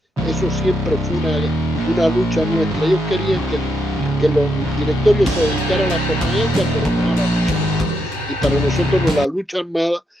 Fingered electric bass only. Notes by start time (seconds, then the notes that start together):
0.18 C1
1.12 D#1
1.76 A#1
2.40 G#1
2.72 G#1
3.36 C1
3.99 C#1
4.63 C1
5.26 C1
6.21 D#1
6.85 A#1
7.48 G#1
8.43 C1
9.07 G1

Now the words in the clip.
Eso siempre fue una, una lucha nuestra. Ellos querían que, el, que los directorios se dedicaran a la propaganda, pero no a la lucha armada. Y para nosotros la lucha armada